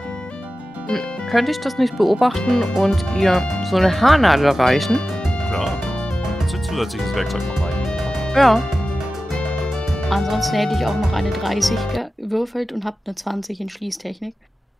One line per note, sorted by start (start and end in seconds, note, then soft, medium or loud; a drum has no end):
0.00 0.58 G2 soft
0.00 0.27 F3 soft
0.00 0.28 B3 soft
0.00 0.28 D4 soft
0.00 0.28 G4 soft
0.00 0.32 B4 medium
0.00 0.29 B4 medium
0.00 0.29 F5 medium
0.04 0.27 D4 medium
0.29 0.70 F3 soft
0.29 0.70 B3 medium
0.29 0.70 D4 medium
0.29 0.45 D5 medium
0.29 muted cavaquinho stroke soft
0.42 0.58 G4 medium
0.42 0.58 B4 medium
0.42 0.57 F5 medium
0.59 1.15 D3 medium
0.59 0.73 D4 soft
0.59 0.73 G4 soft
0.59 0.73 B4 medium
0.59 0.73 F5 soft
0.74 1.14 F3 medium
0.74 1.14 B3 medium
0.74 1.14 D4 medium
0.74 0.86 G4 medium
0.74 0.87 B4 medium
0.74 0.87 F5 medium
0.87 1.01 D4 medium
0.87 1.00 G4 medium
0.87 1.00 B4 medium
0.87 1.16 C5 loud
0.87 0.99 F5 medium
1.00 1.16 G4 medium
1.00 1.16 B4 medium
1.00 1.15 F5 medium
1.17 1.73 G2 medium
1.17 1.42 F3 medium
1.17 1.43 B3 medium
1.17 1.31 D4 soft
1.17 1.43 D4 medium
1.17 1.31 G4 medium
1.17 1.32 B4 medium
1.17 2.02 B4 loud
1.17 1.31 F5 medium
1.33 1.45 G4 medium
1.33 1.45 B4 medium
1.33 1.46 F5 medium
1.46 1.75 F3 medium
1.46 1.75 B3 medium
1.46 1.75 D4 medium
1.46 muted cavaquinho stroke soft
1.59 1.89 G4 medium
1.59 1.89 B4 medium
1.59 1.88 F5 medium
1.77 2.32 D3 medium
1.90 2.30 F3 medium
1.90 2.30 B3 medium
1.90 2.31 D4 medium
1.90 2.03 G4 medium
1.90 2.03 B4 medium
1.90 2.04 F5 medium
2.04 2.18 D4 soft
2.04 2.18 G4 medium
2.04 2.17 B4 medium
2.04 2.16 F5 medium
2.17 2.33 G4 soft
2.17 2.32 B4 medium
2.17 2.32 F5 medium
2.32 2.90 G2 medium
2.32 2.84 G2 medium
2.32 2.52 F3 medium
2.32 2.52 A#3 medium
2.32 2.52 D4 medium
2.32 2.47 F4 medium
2.32 2.88 G4 loud
2.32 2.47 A#4 medium
2.32 2.80 C5 loud
2.32 2.47 D5 medium
2.32 2.46 G5 medium
2.32 pandeiro medium
2.32 maracas medium
2.32 surdo medium
2.48 2.59 A#4 soft
2.48 2.59 D5 soft
2.48 2.59 G5 soft
2.48 pandeiro soft
2.48 tamborim medium
2.48 maracas soft
2.60 2.91 F3 medium
2.60 muted cavaquinho stroke soft
2.60 pandeiro medium
2.60 tamborim medium
2.60 maracas medium
2.64 2.91 A#3 medium
2.64 2.91 D4 medium
2.74 3.04 A#4 soft
2.74 3.04 D5 medium
2.74 3.04 G5 medium
2.74 pandeiro medium
2.74 maracas medium
2.78 3.22 D5 medium
2.90 3.29 G2 medium
2.90 3.51 F4 medium
2.90 pandeiro medium
2.90 maracas medium
2.90 surdo loud
3.06 3.47 F3 medium
3.06 3.47 A#3 medium
3.06 3.33 A#4 soft
3.06 3.32 D5 soft
3.06 3.31 G5 medium
3.06 pandeiro soft
3.06 tamborim medium
3.06 maracas soft
3.10 3.47 D4 medium
3.20 3.76 F5 loud
3.20 pandeiro medium
3.20 maracas medium
3.33 3.47 D2 medium
3.33 3.48 A#4 soft
3.33 3.48 D5 medium
3.33 3.48 G5 medium
3.33 pandeiro medium
3.33 tamborim medium
3.33 maracas medium
3.49 3.99 G2 loud
3.49 4.06 G2 medium
3.49 3.75 D#3 medium
3.49 3.75 A#3 medium
3.49 3.63 D4 medium
3.49 4.07 D4 medium
3.49 3.75 D4 medium
3.49 3.63 G4 medium
3.49 3.63 D5 medium
3.49 3.64 D#5 medium
3.49 pandeiro medium
3.49 tamborim medium
3.49 maracas medium
3.49 surdo medium
3.65 3.77 G4 soft
3.65 3.78 D5 medium
3.65 3.77 D#5 soft
3.65 pandeiro soft
3.65 maracas soft
3.78 4.06 D#3 medium
3.78 4.07 A#3 medium
3.78 4.07 D4 medium
3.78 4.34 D#5 medium
3.78 muted cavaquinho stroke soft
3.78 pandeiro medium
3.78 surdo medium
3.91 4.07 G4 soft
3.91 4.06 D5 medium
3.91 4.06 D#5 medium
3.91 pandeiro medium
3.91 tamborim medium
3.91 maracas medium
4.07 4.32 G2 medium
4.07 4.64 G2 medium
4.07 4.21 D4 soft
4.07 4.69 D#4 medium
4.07 4.22 G4 medium
4.07 4.21 D5 medium
4.07 4.22 D#5 medium
4.07 pandeiro medium
4.07 tamborim medium
4.07 maracas medium
4.07 surdo loud
4.23 4.48 D#3 medium
4.23 4.48 A#3 medium
4.23 4.48 D4 medium
4.23 4.34 G4 soft
4.23 4.35 D5 soft
4.23 4.35 D#5 soft
4.23 pandeiro soft
4.23 maracas soft
4.35 4.50 D4 medium
4.35 4.49 G4 medium
4.35 4.48 D5 medium
4.35 4.49 D#5 medium
4.35 pandeiro medium
4.35 tamborim medium
4.35 maracas medium
4.49 4.90 F3 medium
4.49 4.90 B3 medium
4.49 4.91 D4 medium
4.49 4.64 G4 soft
4.49 4.64 D5 soft
4.49 4.64 D#5 soft
4.49 pandeiro medium
4.49 maracas medium
4.65 5.15 G2 loud
4.65 5.22 G2 medium
4.65 4.79 D4 medium
4.65 4.79 G4 medium
4.65 5.85 G4 loud
4.65 4.80 B4 medium
4.65 5.11 D5 loud
4.65 4.79 F5 medium
4.65 pandeiro medium
4.65 maracas medium
4.65 surdo medium
4.81 4.93 G4 soft
4.81 4.93 B4 soft
4.81 4.93 F5 medium
4.81 pandeiro soft
4.81 tamborim medium
4.81 maracas soft
4.93 muted cavaquinho stroke soft
4.93 pandeiro medium
4.93 tamborim medium
5.07 5.48 F3 medium
5.07 5.49 B3 medium
5.07 5.49 D4 medium
5.07 5.37 G4 medium
5.07 5.37 B4 medium
5.07 5.24 D#5 medium
5.07 5.36 F5 medium
5.07 pandeiro medium
5.07 maracas medium
5.23 5.61 G2 medium
5.23 5.80 D3 medium
5.23 5.79 F5 loud
5.23 pandeiro medium
5.23 maracas medium
5.23 surdo loud
5.38 5.65 G4 soft
5.38 5.64 B4 soft
5.38 5.64 F5 soft
5.38 pandeiro soft
5.38 tamborim medium
5.38 maracas soft
5.52 5.78 F3 medium
5.52 5.78 B3 medium
5.52 5.78 D4 medium
5.52 pandeiro medium
5.65 5.79 B1 medium
5.65 5.80 G4 medium
5.65 5.80 B4 medium
5.65 5.80 F5 medium
5.65 pandeiro medium
5.65 tamborim medium
5.65 maracas medium
5.81 6.31 A#1 medium
5.81 6.38 A#2 medium
5.81 6.10 G#3 medium
5.81 5.95 D4 medium
5.81 6.10 D4 medium
5.81 6.72 F4 medium
5.81 6.10 F4 medium
5.81 5.95 A#4 medium
5.81 6.12 D5 loud
5.81 5.95 F5 medium
5.81 5.95 G#5 medium
5.81 pandeiro medium
5.81 tamborim medium
5.81 maracas medium
5.81 surdo medium
5.96 6.09 A#4 soft
5.96 6.09 F5 soft
5.96 6.10 G#5 medium
5.96 pandeiro soft
5.96 maracas soft
6.10 6.42 C5 medium
6.10 muted cavaquinho stroke soft
6.10 pandeiro medium
6.10 surdo medium
6.23 6.64 G#3 medium
6.23 6.65 D4 medium
6.23 6.65 F4 medium
6.23 6.39 A#4 soft
6.23 6.38 F5 medium
6.23 6.38 G#5 medium
6.23 pandeiro medium
6.23 tamborim medium
6.23 maracas medium
6.39 6.65 A#1 medium
6.39 6.96 F3 medium
6.39 6.53 D4 soft
6.39 6.53 A#4 soft
6.39 6.84 A#4 medium
6.39 6.54 F5 soft
6.39 6.53 G#5 medium
6.39 pandeiro medium
6.39 tamborim medium
6.39 maracas medium
6.39 surdo loud
6.54 6.67 A#4 soft
6.54 6.67 F5 soft
6.54 6.68 G#5 soft
6.54 pandeiro soft
6.54 maracas soft
6.68 6.87 G#3 medium
6.68 6.82 D4 medium
6.68 6.87 D4 medium
6.68 6.87 F4 medium
6.68 6.82 A#4 medium
6.68 6.81 F5 medium
6.68 6.80 G#5 medium
6.68 pandeiro medium
6.68 tamborim medium
6.81 6.97 A#4 soft
6.81 6.96 F5 soft
6.81 6.96 G#5 soft
6.81 pandeiro medium
6.81 maracas medium
6.91 7.01 F#4 medium
6.97 7.48 B1 medium
6.97 7.54 B2 medium
6.97 7.23 G3 soft
6.97 7.23 D4 soft
6.97 7.11 F4 medium
6.97 7.23 F4 medium
6.97 7.11 G4 medium
6.97 8.14 G4 medium
6.97 7.11 B4 medium
6.97 7.42 B4 loud
6.97 7.11 D5 medium
6.97 pandeiro medium
6.97 maracas medium
6.97 surdo medium
7.12 7.25 G4 soft
7.12 7.25 B4 soft
7.12 7.25 D5 soft
7.12 pandeiro soft
7.12 tamborim medium
7.12 maracas soft
7.26 7.55 G3 medium
7.26 7.55 D4 medium
7.26 7.55 F4 medium
7.26 muted cavaquinho stroke soft
7.26 pandeiro medium
7.26 tamborim medium
7.39 7.69 G4 medium
7.39 7.69 B4 medium
7.39 7.87 C5 medium
7.39 7.68 D5 medium
7.39 pandeiro medium
7.39 maracas medium
7.56 7.94 B1 medium
7.56 8.11 B2 medium
7.56 pandeiro medium
7.56 maracas medium
7.56 surdo loud
7.71 8.10 G3 medium
7.71 8.10 D4 medium
7.71 8.10 F4 medium
7.71 7.98 G4 soft
7.71 7.98 B4 soft
7.71 7.96 D5 medium
7.71 pandeiro soft
7.71 tamborim medium
7.71 maracas soft
7.85 8.45 D#5 loud
7.85 pandeiro medium
7.85 maracas medium
7.98 8.11 B1 medium
7.98 8.13 G4 medium
7.98 8.12 B4 medium
7.98 8.12 D5 medium
7.98 pandeiro medium
7.98 tamborim medium
7.98 maracas medium
8.14 8.64 C2 medium
8.14 8.69 C4 medium
8.14 8.27 D#4 medium
8.14 8.31 D#4 medium
8.14 9.26 G4 loud
8.14 8.28 G4 medium
8.14 8.32 G4 medium
8.14 8.28 C5 medium
8.14 8.28 D5 medium
8.14 8.32 D5 medium
8.14 pandeiro medium
8.14 tamborim medium
8.14 maracas medium
8.14 surdo medium
8.29 8.42 G4 soft
8.29 8.42 C5 soft
8.29 8.42 D5 soft
8.29 pandeiro soft
8.29 maracas soft
8.42 8.70 D#4 medium
8.42 8.70 G4 medium
8.42 8.71 D5 medium
8.42 9.01 F5 medium
8.42 muted cavaquinho stroke soft
8.42 pandeiro medium
8.42 maracas medium
8.56 8.71 G4 medium
8.56 8.71 C5 medium
8.56 8.70 D5 medium
8.56 pandeiro medium
8.56 tamborim medium
8.56 maracas medium
8.72 8.97 C2 medium
8.72 9.28 G3 medium
8.72 8.86 D#4 soft
8.72 8.86 G4 medium
8.72 8.86 C5 medium
8.72 8.87 D5 soft
8.72 pandeiro medium
8.72 tamborim medium
8.72 maracas medium
8.72 surdo loud
8.87 9.12 D#4 medium
8.87 9.12 G4 medium
8.87 9.01 G4 soft
8.87 9.01 C5 soft
8.87 9.01 D5 soft
8.87 9.12 D5 medium
8.87 pandeiro soft
8.87 maracas soft
9.00 9.14 D#4 medium
9.00 9.15 G4 medium
9.00 9.15 C5 medium
9.00 9.15 D5 medium
9.00 pandeiro medium
9.00 tamborim medium
9.14 9.54 D4 medium
9.14 9.54 F#4 medium
9.14 9.29 G4 soft
9.14 9.54 A4 medium
9.14 9.29 C5 soft
9.14 9.29 D5 medium
9.14 pandeiro medium
9.14 maracas medium
9.29 9.79 D2 medium
9.29 9.86 D3 medium
9.29 9.44 D4 medium
9.29 10.99 A4 loud
9.29 9.44 A4 medium
9.29 9.74 C5 loud
9.29 9.45 D5 medium
9.29 pandeiro medium
9.29 maracas medium
9.29 surdo medium
9.33 9.44 F#5 medium
9.45 9.58 A4 soft
9.45 9.58 D5 medium
9.45 9.58 F#5 soft
9.45 pandeiro soft
9.45 tamborim medium
9.45 maracas soft
9.58 9.98 D4 medium
9.58 9.98 F#4 medium
9.58 9.98 A4 medium
9.58 muted cavaquinho stroke soft
9.58 pandeiro medium
9.58 tamborim medium
9.72 10.01 A4 medium
9.72 10.19 D5 medium
9.72 10.01 D5 medium
9.72 10.01 F#5 medium
9.72 pandeiro medium
9.72 maracas medium
9.87 10.25 D2 medium
9.87 10.44 A2 medium
9.87 pandeiro medium
9.87 maracas medium
9.87 surdo loud
10.03 10.43 D4 medium
10.03 10.43 F#4 medium
10.03 10.30 A4 soft
10.03 10.43 A4 medium
10.03 10.29 D5 soft
10.03 10.28 F#5 soft
10.03 pandeiro soft
10.03 tamborim medium
10.03 maracas soft
10.16 11.33 F#5 loud
10.16 pandeiro medium
10.16 maracas medium
10.29 10.42 A1 medium
10.29 10.45 A4 medium
10.29 10.44 D5 medium
10.29 10.44 F#5 medium
10.29 pandeiro medium
10.29 tamborim medium
10.29 maracas medium
10.45 10.95 D3 medium
10.45 11.02 D3 medium
10.45 10.59 D4 medium
10.45 10.71 D4 medium
10.45 10.72 F#4 medium
10.45 10.60 A4 medium
10.45 10.72 A4 medium
10.45 10.60 D5 medium
10.45 10.60 F#5 medium
10.45 pandeiro medium
10.45 tamborim medium
10.45 maracas medium
10.45 surdo medium
10.60 10.75 A4 soft
10.60 10.75 D5 soft
10.60 10.74 F#5 medium
10.60 pandeiro soft
10.60 maracas soft
10.73 11.02 D4 medium
10.73 11.03 F#4 medium
10.73 11.03 A4 medium
10.73 muted cavaquinho stroke soft
10.73 pandeiro medium
10.73 maracas medium
10.73 surdo medium
10.87 11.03 A4 medium
10.87 11.02 D5 soft
10.87 11.02 F#5 medium
10.87 pandeiro medium
10.87 tamborim medium
10.87 maracas medium
11.03 11.28 G#1 medium
11.03 11.60 A2 medium
11.03 11.18 D4 soft
11.03 11.57 A4 loud
11.03 11.18 A4 medium
11.03 11.18 D5 medium
11.03 11.18 F#5 medium
11.03 pandeiro medium
11.03 tamborim medium
11.03 maracas medium
11.03 surdo loud
11.19 11.44 D4 medium
11.19 11.44 F#4 medium
11.19 11.32 A4 soft
11.19 11.44 A4 medium
11.19 11.33 D5 soft
11.19 11.33 F#5 medium
11.19 pandeiro soft
11.19 maracas soft
11.32 11.46 D4 medium
11.32 11.46 A4 medium
11.32 11.46 D5 medium
11.32 11.45 F#5 medium
11.32 pandeiro medium
11.32 tamborim medium
11.45 11.78 D4 medium
11.45 11.61 A4 soft
11.45 11.60 D5 soft
11.45 11.60 F#5 soft
11.45 pandeiro medium
11.45 maracas medium
11.49 11.79 F4 medium
11.49 11.79 A#4 medium
11.60 11.99 G1 medium
11.60 11.99 G3 soft
11.60 11.75 F4 medium
11.60 11.99 G4 medium
11.60 11.76 A#4 medium
11.60 11.99 C5 medium
11.60 11.76 D5 medium
11.60 11.76 G5 medium
11.60 pandeiro medium
11.60 maracas medium
11.60 surdo medium
11.77 11.99 D4 medium
11.77 11.99 F4 medium
11.77 11.89 A#4 soft
11.77 11.99 A#4 medium
11.77 11.90 D5 medium
11.77 11.90 G5 medium
11.77 pandeiro soft
11.77 tamborim medium
11.77 maracas soft
11.89 muted cavaquinho stroke soft
11.89 pandeiro medium
11.89 tamborim medium